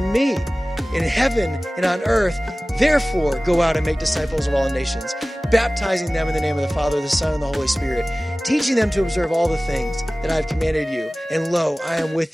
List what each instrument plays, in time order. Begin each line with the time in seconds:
Already playing: 808-style bass F#1, flute section C#4 A#4 F#5, soft synth lead C#5, flute A#5
0.15 closed hi-hat
0.36 808-style bass F#1, kick
0.47 808-style bass F#1, kick, closed hi-hat
0.78 808-style bass C#2, soft synth lead C5, flute C6, kick, cross-stick, snare, clap, closed hi-hat
1.00 808-style bass F1, flute section C4 F5, soft synth lead A#4, flute F5, kick, closed hi-hat
1.31 closed hi-hat
1.42 808-style bass F2
1.63 flute C5, closed hi-hat
1.84 flute C#5, snare, clap, closed hi-hat
2.06 808-style bass F1, flute D#5, kick
2.16 closed hi-hat
2.27 flute F5
2.37 808-style bass A1
2.48 soft synth lead A4, cross-stick
2.58 closed hi-hat
2.69 808-style bass D#1, flute section D#4 F#4 A#4, soft synth lead A#4, flute F#5, closed hi-hat
3.00 closed hi-hat
3.32 flute F5, cross-stick, closed hi-hat
3.53 snare, closed hi-hat
3.75 808-style bass A#1, kick
3.85 808-style bass D#1, kick, closed hi-hat
3.96 flute D#5
4.06 808-style bass D#2
4.16 808-style bass D#1, kick, cross-stick, snare, clap, closed hi-hat, open hi-hat
4.27 closed hi-hat
4.38 808-style bass A#1, flute section C#4 C#5, flute C#5, soft synth lead F5, kick, closed hi-hat
4.69 closed hi-hat
5.01 flute C5, closed hi-hat
5.22 flute C#5, snare, clap, closed hi-hat
5.43 808-style bass A#1, flute D#5, kick
5.54 closed hi-hat
5.65 flute F5
5.86 soft synth lead D#5, cross-stick
5.96 closed hi-hat
6.07 808-style bass F#1, flute section C#4 F#5, soft synth lead C#5, flute F#5, closed hi-hat
6.38 808-style bass F#2, closed hi-hat
6.70 808-style bass F#1, flute A#5, kick, closed hi-hat
6.91 closed hi-hat
7.13 808-style bass F#1, kick
7.23 808-style bass F#1, kick, closed hi-hat
7.54 808-style bass C#2, soft synth lead C5, flute C6, kick, cross-stick, snare, clap, closed hi-hat
7.76 808-style bass F1, flute section C4 F5, soft synth lead A#4, flute F5, kick, closed hi-hat
8.07 closed hi-hat
8.18 808-style bass F2
8.39 flute C5, closed hi-hat
8.60 flute C#5, snare, clap, closed hi-hat
8.82 808-style bass F1, flute D#5, kick
8.92 closed hi-hat
9.03 flute F5
9.13 808-style bass A1
9.24 soft synth lead A4, cross-stick
9.34 closed hi-hat
9.45 808-style bass D#1, flute section D#4 F#4, soft synth lead A#4, flute F#5, closed hi-hat
9.76 closed hi-hat
10.08 flute F5, cross-stick, closed hi-hat
10.29 snare, closed hi-hat
10.51 808-style bass A#1, kick
10.61 808-style bass D#1, kick, closed hi-hat
10.72 flute D#5
11.14 flute C#5, closed hi-hat
11.45 closed hi-hat
11.56 closed hi-hat
11.77 flute C5, closed hi-hat
11.88 closed hi-hat
11.98 flute C#5, snare, clap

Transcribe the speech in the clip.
me in heaven and on earth. Therefore, go out and make disciples of all nations, baptizing them in the name of the Father, the Son, and the Holy Spirit, teaching them to observe all the things that I have commanded you. And lo, I am with